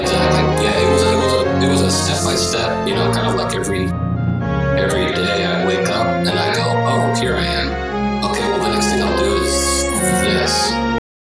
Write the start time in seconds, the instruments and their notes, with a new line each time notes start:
0.05 double bass section D#2, cello section D#3, french horn section F#3, bassoon C4, violin section F#4 F#5, viola section F#4, clarinet F#4, flute C5, oboe D#5
0.50 french horn section G#3, viola section G#4, clarinet G#4, violin section G#4 G#5, flute C5
0.73 double bass section F1, cello section F2, french horn section A3, bassoon C4, violin section A4 A5, viola section A4, clarinet A4, flute C5, oboe D#5
1.20 french horn section C4, clarinet C5, violin section C5 C6, viola section C5, flute D#5
1.44 double bass section F#1, cello section F#2, french horn section C#3, bassoon A#3, violin section C#4 C#5, clarinet C#4, viola section C#4, flute F#4, oboe C#5
1.91 french horn section D#3, violin section D#4 D#5, viola section D#4, clarinet D#4, flute F#4
2.15 double bass section F1, cello section F2, french horn section F3, bassoon A3, violin section F4 F5, clarinet F4, viola section F4, flute A4, oboe D#5
2.64 french horn section A3, violin section A4 A5, viola section A4, clarinet A4, flute C5
2.88 double bass section A#1, timpani A#2, cello section A#2, french horn section A#3, bassoon A#3, violin section A#4 A#5, viola section A#4, clarinet A#4, flute C#5, oboe C#5
3.05 timpani A#2
3.21 timpani A#2
3.29 timpani A#2
3.37 timpani A#2
3.46 timpani A#2
3.54 timpani A#2
3.62 double bass section F1, timpani A#2, oboe C#5
3.66 cello section F2, timpani A#2
3.77 timpani A#2
3.85 timpani A#2
3.91 timpani A#2, oboe D#5
4.02 timpani A#2
4.11 timpani A#2
4.16 timpani A#2, oboe F5
4.27 timpani A#2
4.40 double bass section C#2, french horn section C#3, bassoon C#3, cello section C#3, violin section C#4 C#5, trumpet C#4, viola section C#4, clarinet A#4, flute C#5, oboe C#5
4.88 double bass section D#2, bassoon D#3, french horn section D#3, cello section D#3, violin section D#4 D#5, trumpet D#4, viola section D#4, flute D#5, oboe D#5
5.12 double bass section F2, bassoon F3, french horn section F3, cello section F3, violin section F4 F5, trumpet F4, viola section F4, clarinet C5, flute F5, oboe F5
5.59 double bass section F#2, french horn section F#3, cello section F#3, bassoon F#3, violin section F#4 F#5, viola section F#4, trumpet F#4, flute F#5, oboe F#5
5.82 double bass section F2, timpani A#2, french horn section F3, cello section F3, bassoon F3, violin section F4 F5, viola section F4, trumpet F4, clarinet C#5, flute F5, oboe F5
6.29 double bass section G#2, cello section G#3, bassoon G#3, french horn section G#3, violin section G#4 G#5, trumpet G#4, viola section G#4, flute G#5, oboe G#5
6.53 double bass section A#2, bassoon A#3, french horn section A#3, cello section A#3, violin section A#4 A#5, viola section A#4, trumpet A#4, clarinet D#5, oboe A#5, flute A#5
6.78 clarinet C#5
7.00 clarinet C5
7.23 double bass section C#2, cello section F3, bassoon F3, french horn section G#3 C#4, violin section F4 F5, viola section F4, trumpet F4, oboe G#4, clarinet A#4, flute F5
7.69 cello section F#3, violin section F#4 F#5, viola section F#4, trumpet F#4, flute F#5
7.92 double bass section C2, bassoon F#3, cello section G#3, french horn section F#4, violin section G#4 G#5, viola section G#4, clarinet G#4, trumpet G#4, flute G#5
8.37 cello section A#3, violin section A#4 A#5, trumpet A#4, viola section A#4, flute A#5
8.60 double bass section C#2, cello section G#3, french horn section F4, clarinet F4, violin section G#4 G#5, trumpet G#4, viola section G#4, flute G#5
9.06 cello section C4, violin section C5 C6, viola section C5, trumpet C5, flute C6
9.29 bassoon F3, cello section C#4, violin section C#5 C#6, viola section C#5, trumpet C#5, flute C#6
9.98 double bass section D#2, cello section F#3, bassoon F#3, french horn section A#3 F#4, violin section F#4 F#5, viola section F#4, trumpet F#4, oboe A#4, clarinet C5, flute F#5
10.44 cello section G#3, viola section G#4, trumpet G#4, violin section G#4 G#5, flute G#5
10.67 double bass section C#2, bassoon F3, cello section A#3, french horn section F4, viola section A#4, trumpet A#4, violin section A#4 A#5, clarinet A#4, flute A#5